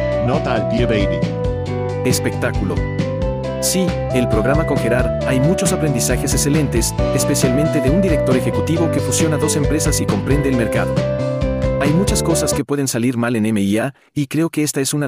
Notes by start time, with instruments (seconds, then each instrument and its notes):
Already playing: picked electric bass B1, twelve-string acoustic guitar B2 F#3 B3, clean electric guitar E4, soft synth lead D5
0.11 twelve-string acoustic guitar F#3 B3 D4, clean electric guitar F#4, closed hi-hat
0.26 soft synth lead F#5
0.33 picked electric bass B1, twelve-string acoustic guitar B2 F#3 B3 D4, clean electric guitar F#4, soft synth lead E5, snare, closed hi-hat
0.55 picked electric bass B1, twelve-string acoustic guitar F#3 B3 D4, closed hi-hat
0.77 picked electric bass B1, twelve-string acoustic guitar B2 F#3 B3 D4, soft synth lead D5, kick, closed hi-hat
0.99 picked electric bass B1, twelve-string acoustic guitar F#3 B3 D4, clean electric guitar B4, kick, closed hi-hat
1.21 picked electric bass A1, twelve-string acoustic guitar B2 F#3 B3 D4, soft synth lead B4, snare, closed hi-hat
1.44 picked electric bass F#1, twelve-string acoustic guitar F#3 B3 D4, clean electric guitar A4, kick, closed hi-hat
1.66 picked electric bass G1, twelve-string acoustic guitar G2 D3 G3 B3 D4, clean electric guitar F#4, soft synth lead B4, closed hi-hat
1.89 twelve-string acoustic guitar G3 B3 D4, clean electric guitar G4, closed hi-hat
2.10 picked electric bass G1, twelve-string acoustic guitar D3 G3 B3 D4, clean electric guitar G4, snare, closed hi-hat
2.32 picked electric bass G1, twelve-string acoustic guitar G3 B3 D4, closed hi-hat
2.54 picked electric bass G1, twelve-string acoustic guitar G2 D3 G3 B3 D4, kick, closed hi-hat
2.76 picked electric bass G1, twelve-string acoustic guitar G3 B3 D4, clean electric guitar B4, kick, closed hi-hat
2.99 picked electric bass G1, twelve-string acoustic guitar D3 G3 B3 D4, soft synth lead C5, snare, closed hi-hat
3.22 picked electric bass C2, twelve-string acoustic guitar G3 C4 E4, clean electric guitar A4, kick, closed hi-hat
3.43 twelve-string acoustic guitar C3 G3 C4 E4, clean electric guitar E4, soft synth lead C5, closed hi-hat
3.67 twelve-string acoustic guitar G3 C4 E4, clean electric guitar G4, closed hi-hat
3.87 picked electric bass C2, twelve-string acoustic guitar C3 G3 C4, clean electric guitar G4, snare, clap, closed hi-hat
3.92 twelve-string acoustic guitar E4
4.09 picked electric bass C2, twelve-string acoustic guitar C4 E4, soft synth lead E5, closed hi-hat
4.13 twelve-string acoustic guitar G3
4.32 picked electric bass C2, twelve-string acoustic guitar C3 G3 C4 E4, kick, closed hi-hat
4.54 picked electric bass C2, twelve-string acoustic guitar G3 C4 E4, clean electric guitar B4, kick, closed hi-hat
4.76 picked electric bass C2, twelve-string acoustic guitar C3 G3 C4 E4, soft synth lead E5, snare, clap, closed hi-hat
4.99 picked electric bass D2, twelve-string acoustic guitar F#3 A3 E4, clean electric guitar A4, kick, closed hi-hat
5.20 twelve-string acoustic guitar D3 F#3 A3 E4, clean electric guitar E4, soft synth lead D5, closed hi-hat
5.43 twelve-string acoustic guitar F#3 A3 E4, clean electric guitar F#4, closed hi-hat
5.65 picked electric bass D2, twelve-string acoustic guitar D3 F#3 A3 E4, clean electric guitar F#4, snare, clap, closed hi-hat
5.87 picked electric bass D2, twelve-string acoustic guitar F#3 A3 E4, closed hi-hat
6.09 picked electric bass D2, twelve-string acoustic guitar D3 F#3 A3 E4, kick, closed hi-hat
6.31 picked electric bass D2, twelve-string acoustic guitar F#3 A3 E4, clean electric guitar B4, kick, clap, closed hi-hat
6.54 picked electric bass D2, twelve-string acoustic guitar D3 F#3 A3 E4, snare, clap, closed hi-hat
6.76 picked electric bass A1, twelve-string acoustic guitar F#3 A3 E4, clean electric guitar A4, kick, open hi-hat
6.98 picked electric bass B1, twelve-string acoustic guitar B2 F#3 B3 D4, upright piano B3 D4 F#4 B4, clean electric guitar F#4, soft synth lead D5, kick, crash
7.20 picked electric bass B1, twelve-string acoustic guitar F#3 B3 D4, clean electric guitar A4, hi-hat pedal, open hi-hat
7.42 picked electric bass B1, twelve-string acoustic guitar B2 F#3 B3 D4, clean electric guitar B4, soft synth lead E5, snare, clap, hi-hat pedal, open hi-hat
7.64 picked electric bass B2, twelve-string acoustic guitar F#3 B3 D4, clean electric guitar B4, hi-hat pedal, open hi-hat
7.86 picked electric bass B1, twelve-string acoustic guitar B2 F#3 B3 D4, soft synth lead D5, clean electric guitar D5, kick, hi-hat pedal, open hi-hat
8.08 picked electric bass B1, twelve-string acoustic guitar F#3 B3 D4, clean electric guitar B4, soft synth lead D5, kick, clap, hi-hat pedal, open hi-hat
8.29 picked electric bass B1, twelve-string acoustic guitar B2 F#3 B3 D4, soft synth lead C5, snare, clap, hi-hat pedal, open hi-hat
8.52 picked electric bass F#1, twelve-string acoustic guitar F#3 B3 D4, clean electric guitar B4, soft synth lead B4, hi-hat pedal, open hi-hat
8.75 picked electric bass G1, twelve-string acoustic guitar G2 D3 G3 B3 D4, upright piano B3 D4 G4 B4, clean electric guitar G4, soft synth lead D5, hi-hat pedal, open hi-hat
8.97 picked electric bass G1, twelve-string acoustic guitar G3 B3 D4, clean electric guitar A4, soft synth lead B4, hi-hat pedal, open hi-hat
9.19 picked electric bass G1, twelve-string acoustic guitar G2 D3 G3 B3 D4, clean electric guitar B4, snare, clap, hi-hat pedal, open hi-hat
9.41 picked electric bass G2, twelve-string acoustic guitar G3 B3 D4, soft synth lead A4, clean electric guitar B4, hi-hat pedal, open hi-hat
9.63 picked electric bass G1, twelve-string acoustic guitar D3 G3 B3 D4, soft synth lead B4, clean electric guitar D5, kick, hi-hat pedal, open hi-hat
9.85 picked electric bass G1, twelve-string acoustic guitar G3 B3 D4, clean electric guitar B4, kick, clap, hi-hat pedal, open hi-hat
10.08 picked electric bass G1, twelve-string acoustic guitar G2 D3 G3 B3 D4, snare, clap, hi-hat pedal, open hi-hat
10.30 picked electric bass C2, twelve-string acoustic guitar G3 C4 E4, upright piano C4 E4 G4 C5, clean electric guitar B4, kick, hi-hat pedal, open hi-hat
10.52 twelve-string acoustic guitar C3 G3 C4 E4, clean electric guitar G4, soft synth lead C5, hi-hat pedal, open hi-hat
10.74 picked electric bass C2, twelve-string acoustic guitar G3 C4 E4, clean electric guitar B4, hi-hat pedal, open hi-hat
10.96 picked electric bass C2, twelve-string acoustic guitar C3 G3 C4 E4, clean electric guitar C5, soft synth lead D5, snare, clap, hi-hat pedal, open hi-hat
11.18 picked electric bass C3, twelve-string acoustic guitar G3 C4 E4, clean electric guitar C5, hi-hat pedal, open hi-hat
11.40 picked electric bass C2, twelve-string acoustic guitar C3 G3 C4 E4, upright piano C4 E4 G4 C5, soft synth lead C5, clean electric guitar D5, kick, hi-hat pedal, open hi-hat
11.62 picked electric bass C2, twelve-string acoustic guitar G3 C4 E4, clean electric guitar C5, soft synth lead C5, kick, clap, hi-hat pedal, open hi-hat
11.85 picked electric bass C2, twelve-string acoustic guitar C3 G3 C4 E4, soft synth lead B4, snare, clap, hi-hat pedal, open hi-hat
12.06 picked electric bass D2, twelve-string acoustic guitar F#3 A3 E4, upright piano D4 E4 F#4 A4, soft synth lead A4, clean electric guitar C5, kick, hi-hat pedal, open hi-hat
12.29 twelve-string acoustic guitar D3 F#3 A3 E4, clean electric guitar F#4, soft synth lead D5, hi-hat pedal, open hi-hat
12.52 picked electric bass D2, twelve-string acoustic guitar F#3 A3 E4, clean electric guitar A4, soft synth lead B4, hi-hat pedal, open hi-hat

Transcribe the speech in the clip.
Nota al pie baby. Espectáculo. Sí, el programa con Gerard, hay muchos aprendizajes excelentes, especialmente de un director ejecutivo que fusiona dos empresas y comprende el mercado. Hay muchas cosas que pueden salir mal en MIA, y creo que esta es una